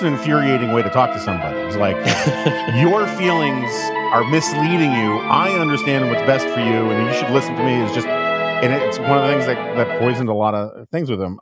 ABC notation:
X:1
M:6/8
L:1/16
Q:3/8=82
K:Am
V:1 name="Violin section"
c2 f2 e f e2 f2 ^g f | e2 d2 f g a6 | f2 b2 a b a2 b2 ^c' b | a2 g2 b c' d'6 |
d2 e2 d e B2 ^c2 ^d c | B2 A2 c d e6 | c2 f2 d e d2 e e ^g2 |]
V:2 name="Viola section"
e12 | c12 | d6 A6 | F6 G2 F2 A2 |
^G6 ^F6 | E6 ^G2 B2 G2 | A6 B6 |]
V:3 name="Violin section"
[EA]2 [EA]2 [EA]2 [EB]2 [EB]2 [EB]2 | [Ec]2 [Ec]2 [Ec]2 [Ec]2 [Ec]2 [Ec]2 | [FA]2 [FA]2 [FA]2 [EA]2 [EA]2 [EA]2 | [FA]2 [FA]2 [FA]2 [FA]2 [FA]2 [FA]2 |
[E^G]2 [EG]2 [EG]2 [^FB]2 [FB]2 [FB]2 | [^GB]2 [GB]2 [GB]2 [GB]2 [GB]2 [GB]2 | A2 A2 A2 [^GB]2 [GB]2 [GB]2 |]
V:4 name="Cello section" clef=bass
A,,6 ^G,,6 | A,,6 A,,6 | D,,6 ^C,,6 | D,,6 D,,6 |
E,,6 ^D,,6 | E,,6 E,,6 | F,,6 E,,6 |]
V:5 name="Double bass section" clef=bass
A,,,6 ^G,,,6 | A,,,6 A,,,6 | D,,6 ^C,,6 | D,,6 D,,6 |
E,,,6 ^D,,6 | E,,,6 E,,,6 | F,,,6 E,,,6 |]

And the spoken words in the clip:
an infuriating way to talk to somebody. It's like your feelings are misleading you. I understand what's best for you, and you should listen to me. Is just, and it's one of the things that that poisoned a lot of things with him.